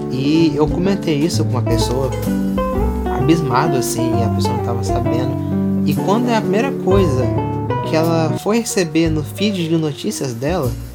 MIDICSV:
0, 0, Header, 1, 2, 480
1, 0, Start_track
1, 0, Tempo, 463679
1, 415, Time_signature, 4, 2, 24, 8
1, 8671, End_track
2, 0, Start_track
2, 0, Title_t, "Hollow-body jazz guitar"
2, 0, Program_c, 0, 26
2, 0, Note_on_c, 0, 50, 62
2, 0, Note_on_c, 0, 57, 63
2, 0, Note_on_c, 0, 62, 48
2, 0, Note_on_c, 0, 66, 46
2, 251, Note_off_c, 0, 62, 0
2, 255, Note_on_c, 0, 62, 46
2, 395, Note_off_c, 0, 57, 0
2, 397, Note_off_c, 0, 50, 0
2, 399, Note_off_c, 0, 66, 0
2, 409, Note_on_c, 0, 50, 61
2, 730, Note_off_c, 0, 62, 0
2, 734, Note_on_c, 0, 60, 45
2, 881, Note_on_c, 0, 57, 65
2, 1380, Note_on_c, 0, 45, 64
2, 1723, Note_on_c, 0, 64, 84
2, 1846, Note_off_c, 0, 57, 0
2, 1859, Note_on_c, 0, 57, 67
2, 1864, Note_off_c, 0, 64, 0
2, 1878, Note_on_c, 0, 69, 86
2, 2195, Note_off_c, 0, 69, 0
2, 2195, Note_on_c, 0, 72, 99
2, 2310, Note_off_c, 0, 60, 0
2, 2312, Note_off_c, 0, 50, 0
2, 2318, Note_off_c, 0, 45, 0
2, 2318, Note_off_c, 0, 57, 0
2, 2343, Note_on_c, 0, 55, 57
2, 2349, Note_on_c, 0, 59, 43
2, 2351, Note_on_c, 0, 62, 39
2, 2367, Note_off_c, 0, 72, 0
2, 2367, Note_on_c, 0, 71, 77
2, 2664, Note_off_c, 0, 71, 0
2, 2668, Note_on_c, 0, 72, 105
2, 2816, Note_off_c, 0, 72, 0
2, 2817, Note_off_c, 0, 59, 0
2, 2821, Note_on_c, 0, 59, 59
2, 2846, Note_on_c, 0, 69, 74
2, 3157, Note_off_c, 0, 69, 0
2, 3167, Note_on_c, 0, 66, 81
2, 3306, Note_off_c, 0, 66, 0
2, 3310, Note_on_c, 0, 50, 61
2, 3328, Note_on_c, 0, 67, 93
2, 3636, Note_on_c, 0, 66, 78
2, 3638, Note_off_c, 0, 67, 0
2, 3772, Note_off_c, 0, 59, 0
2, 3780, Note_off_c, 0, 66, 0
2, 3785, Note_on_c, 0, 59, 68
2, 3793, Note_off_c, 0, 62, 0
2, 3798, Note_on_c, 0, 65, 86
2, 4113, Note_off_c, 0, 65, 0
2, 4122, Note_on_c, 0, 64, 90
2, 4240, Note_off_c, 0, 55, 0
2, 4241, Note_off_c, 0, 59, 0
2, 4243, Note_off_c, 0, 50, 0
2, 4264, Note_off_c, 0, 64, 0
2, 4265, Note_on_c, 0, 43, 66
2, 4275, Note_on_c, 0, 65, 75
2, 4592, Note_off_c, 0, 65, 0
2, 4604, Note_on_c, 0, 69, 102
2, 4742, Note_on_c, 0, 55, 58
2, 4753, Note_off_c, 0, 69, 0
2, 4753, Note_on_c, 0, 67, 83
2, 5062, Note_on_c, 0, 65, 77
2, 5072, Note_off_c, 0, 67, 0
2, 5214, Note_off_c, 0, 65, 0
2, 5221, Note_on_c, 0, 50, 60
2, 5234, Note_on_c, 0, 64, 80
2, 5698, Note_off_c, 0, 55, 0
2, 5712, Note_on_c, 0, 55, 66
2, 6033, Note_off_c, 0, 64, 0
2, 6160, Note_off_c, 0, 50, 0
2, 6163, Note_off_c, 0, 43, 0
2, 6166, Note_off_c, 0, 55, 0
2, 6176, Note_on_c, 0, 50, 64
2, 6184, Note_on_c, 0, 54, 43
2, 6189, Note_on_c, 0, 60, 47
2, 6195, Note_on_c, 0, 66, 43
2, 6203, Note_on_c, 0, 69, 46
2, 6662, Note_off_c, 0, 54, 0
2, 6666, Note_on_c, 0, 54, 59
2, 7147, Note_on_c, 0, 45, 64
2, 7152, Note_off_c, 0, 69, 0
2, 7156, Note_on_c, 0, 72, 91
2, 7470, Note_off_c, 0, 66, 0
2, 7474, Note_on_c, 0, 64, 73
2, 7475, Note_off_c, 0, 72, 0
2, 7604, Note_off_c, 0, 50, 0
2, 7617, Note_on_c, 0, 50, 61
2, 7621, Note_off_c, 0, 64, 0
2, 7639, Note_on_c, 0, 69, 88
2, 7945, Note_off_c, 0, 50, 0
2, 7956, Note_off_c, 0, 69, 0
2, 7960, Note_on_c, 0, 48, 61
2, 7973, Note_on_c, 0, 71, 102
2, 8085, Note_off_c, 0, 45, 0
2, 8085, Note_off_c, 0, 54, 0
2, 8086, Note_off_c, 0, 60, 0
2, 8103, Note_off_c, 0, 48, 0
2, 8107, Note_on_c, 0, 47, 61
2, 8110, Note_on_c, 0, 54, 46
2, 8112, Note_on_c, 0, 57, 47
2, 8127, Note_on_c, 0, 63, 45
2, 8572, Note_off_c, 0, 54, 0
2, 8577, Note_off_c, 0, 63, 0
2, 8585, Note_on_c, 0, 54, 62
2, 8589, Note_on_c, 0, 63, 48
2, 8592, Note_off_c, 0, 71, 0
2, 8671, Note_off_c, 0, 47, 0
2, 8671, Note_off_c, 0, 54, 0
2, 8671, Note_off_c, 0, 57, 0
2, 8671, Note_off_c, 0, 63, 0
2, 8671, End_track
0, 0, End_of_file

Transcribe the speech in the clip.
E eu comentei isso com uma pessoa abismado assim, e a pessoa não estava sabendo. E quando é a primeira coisa que ela foi receber no feed de notícias dela,